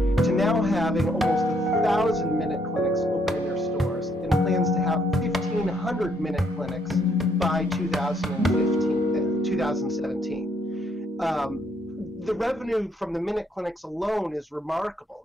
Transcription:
Already playing: 808-style bass F#1, tine electric piano G#3 A#3 C#4 F4 A#4
0.07 cajon slap
0.17 tine electric piano F3 G#3 B3 D#4 B4, cajon bass
0.48 cajon slap
1.00 cajon bass
1.21 tine electric piano A#4 F#5, cajon slap
1.51 cajon slap
1.66 tine electric piano F#5
1.73 tine electric piano G#4 F5, cajon slap
2.03 cajon slap
2.25 cajon slap
2.55 cajon slap
2.76 tine electric piano F4 C#5, cajon slap
3.28 cajon slap
3.58 cajon slap
3.80 cajon bass
3.95 cajon slap
4.10 cajon slap
4.21 cajon slap
4.32 tine electric piano F3 F#3 C#4 A#4 F#5, cajon bass
4.62 cajon slap
5.13 cajon bass
5.35 cajon slap
5.65 cajon slap
5.87 cajon slap
6.17 cajon slap
6.38 cajon bass, cajon slap
6.68 cajon slap
6.90 tine electric piano F3 F#3 C#4, cajon slap
7.20 cajon slap
7.42 cajon slap
7.72 cajon slap
7.94 cajon slap
8.24 cajon slap
8.38 tine electric piano G#3 B3
8.45 tine electric piano D#4, cajon bass, cajon slap
8.50 tine electric piano F#4 A#4

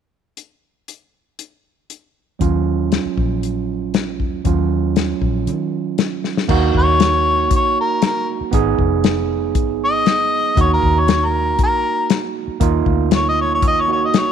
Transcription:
0.37 closed hi-hat
0.88 closed hi-hat
1.39 closed hi-hat
1.90 closed hi-hat
2.39 fingered electric bass D#2, tine electric piano F#3 C#4 F4, kick, closed hi-hat
2.92 snare, closed hi-hat
3.05 muted fingered electric bass stroke
3.17 fingered electric bass A#1, kick
3.43 closed hi-hat
3.94 snare, closed hi-hat
4.20 fingered electric bass D#2, kick
4.45 fingered electric bass D#2, tine electric piano F#3 C#4 F4, kick, closed hi-hat
4.96 snare, closed hi-hat
5.21 fingered electric bass A#1, kick
5.47 fingered electric bass D#3, closed hi-hat
5.98 snare, closed hi-hat
6.24 snare
6.37 snare
6.48 fingered electric bass D#2, tine electric piano A#3 D#4 F#4, kick, crash
6.75 fingered electric bass D#2, harmonica C#5, kick
7.00 snare, closed hi-hat
7.51 fingered electric bass A#1, kick, closed hi-hat
7.56 harmonica C#5
7.81 harmonica A#4
8.02 snare, closed hi-hat
8.06 harmonica A#4
8.41 muted fingered electric bass stroke
8.51 fingered electric bass G#1, tine electric piano B3 D#4 G#4, kick, closed hi-hat
8.78 fingered electric bass F1, kick
9.04 snare, closed hi-hat
9.55 fingered electric bass G#1, kick, closed hi-hat
9.85 harmonica D#5
10.06 snare, closed hi-hat
10.55 fingered electric bass D#2, tine electric piano A#3 D#4 F#4, kick, closed hi-hat
10.61 harmonica C#5
10.73 harmonica A#4
10.82 fingered electric bass D#2, kick
10.99 harmonica C#5
11.08 snare, closed hi-hat
11.25 harmonica A#4
11.59 fingered electric bass A#1, kick, closed hi-hat
11.63 harmonica A#4
12.10 snare, closed hi-hat
12.48 muted fingered electric bass stroke
12.60 fingered electric bass D#2, tine electric piano A#3 D#4 F4, kick, closed hi-hat
12.86 fingered electric bass D2, kick
13.11 snare, closed hi-hat
13.16 harmonica C#5
13.29 harmonica D#5
13.41 harmonica C#5
13.55 harmonica C#5
13.62 fingered electric bass D#2, kick, closed hi-hat
13.67 harmonica D#5
13.80 harmonica C#5
13.88 tine electric piano A#3 D#4 F#4
13.92 harmonica C#5
14.06 harmonica D#5
14.14 snare, closed hi-hat
14.19 harmonica C#5

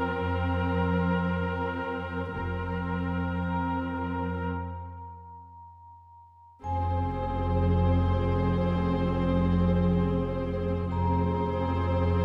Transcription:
Already playing: cello section F2, viola section C4 A#4, vibraphone G5
0.20 marimba F2
0.74 marimba F2
1.27 marimba F2
2.35 double bass section F1, marimba F2, cello section F2, viola section C4 A#4
2.89 marimba F2
3.42 marimba F3, vibraphone A#5
3.96 marimba F2
6.63 double bass section F1, marimba F2, cello section F2, viola section C4 G#4, violin section C5, vibraphone G#5
7.17 marimba F2
7.71 marimba F2
8.25 marimba F2
8.78 marimba F2
9.31 marimba F2
9.85 marimba F3
10.39 marimba F2
10.92 double bass section F1, cello section F2, marimba F2, viola section C4 G#4, violin section C5, vibraphone A#5
11.46 marimba F2
11.99 marimba F2

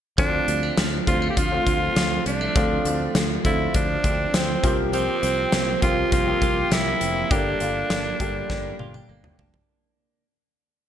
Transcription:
0.18 fingered electric bass D2, grand piano D3 A3 C4 F4, clean electric guitar F3 C4, tenor saxophone D4, kick, closed hi-hat
0.48 fingered electric bass D2, clean electric guitar G3, closed hi-hat
0.63 clean electric guitar A3
0.77 fingered electric bass D2, clean electric guitar F3, snare, closed hi-hat
1.07 fingered electric bass D2, grand piano D3 A3 C4 F4, clean electric guitar G3, tenor saxophone F4, kick, closed hi-hat
1.22 clean electric guitar A3
1.30 tenor saxophone G4
1.37 fingered electric bass D2, clean electric guitar F3, tenor saxophone F4, kick, closed hi-hat
1.51 grand piano D3 A3 C4 F4
1.67 fingered electric bass D2, clean electric guitar C4, kick, closed hi-hat
1.96 fingered electric bass D2, clean electric guitar F3, snare, closed hi-hat
2.26 fingered electric bass C2, clean electric guitar G3, tenor saxophone D4, closed hi-hat
2.41 clean electric guitar A3
2.55 fingered electric bass D2, grand piano D3 A3 C4 F4, clean electric guitar F3 C4, kick, closed hi-hat
2.85 fingered electric bass D2, grand piano D3 A3 C4 F4, clean electric guitar A3, closed hi-hat
3.15 fingered electric bass D2, clean electric guitar F3, snare, closed hi-hat
3.44 fingered electric bass D2, grand piano D3 A3 C4 F4, clean electric guitar A3, tenor saxophone E4, kick, closed hi-hat
3.74 fingered electric bass D2, clean electric guitar F3, tenor saxophone D4, kick, closed hi-hat
4.04 fingered electric bass D2, clean electric guitar C4, kick, closed hi-hat
4.34 fingered electric bass D2, clean electric guitar F3, tenor saxophone C4, snare, closed hi-hat
4.63 fingered electric bass C2, grand piano F3 A#3 C4 G4, clean electric guitar F3, kick, closed hi-hat
4.93 clean electric guitar F3 G4, tenor saxophone C4, closed hi-hat
5.23 fingered electric bass C2, clean electric guitar C4, closed hi-hat
5.52 fingered electric bass C2, clean electric guitar A#3, snare, closed hi-hat
5.82 fingered electric bass C2, grand piano F3 A#3 C4 G4, clean electric guitar C4, tenor saxophone F4, kick, closed hi-hat
6.12 fingered electric bass C2, clean electric guitar A#3, tenor saxophone F4, kick, closed hi-hat
6.27 grand piano F3 A#3 C4 G4
6.42 fingered electric bass C2, clean electric guitar G4, kick, closed hi-hat
6.71 fingered electric bass C2, clean electric guitar A#3, tenor saxophone E4, snare, closed hi-hat
7.01 fingered electric bass F1, clean electric guitar C4, closed hi-hat
7.30 fingered electric bass G1, grand piano D3 G3 A#3 G4, clean electric guitar A#3 G4, tenor saxophone D4, kick, closed hi-hat
7.60 fingered electric bass G1, grand piano D3 G3 A#3 F4, clean electric guitar D4, closed hi-hat
7.90 fingered electric bass G1, clean electric guitar A#3, snare, closed hi-hat
8.20 fingered electric bass G1, grand piano D3 G3 A#3 G4, clean electric guitar D4, kick, closed hi-hat
8.50 fingered electric bass G1, clean electric guitar A#3, kick, snare
8.79 fingered electric bass G1, clean electric guitar F4, high tom
8.94 clean electric guitar G4, high tom
9.09 fingered electric bass G1, clean electric guitar A#3
9.24 mid tom
9.39 fingered electric bass F1, clean electric guitar D4, floor tom
9.54 floor tom

